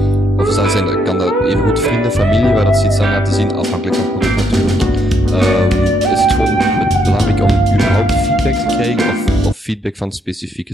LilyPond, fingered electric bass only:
\new Staff \with { instrumentName = "Fingered electric bass" } { \clef bass \time 4/4 \key g \major \tempo 4 = 101 g,,2 r8 a,,8 r8 fis,,8 | g,,4.~ g,,16 r4 r16 aes,,8 fis,,8 | g,,2. r8 fis,,8 | g,,4.~ g,,16 r4. r16 g,,8 | }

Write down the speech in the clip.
Of is dat zijn, kan dat evengoed vrienden, familie, waar dat ze iets aan laten zien, afhankelijk van het product natuurlijk. Ja. Um, is het gewoon belangrijk om überhaupt feedback te krijgen, of, of feedback van specifieke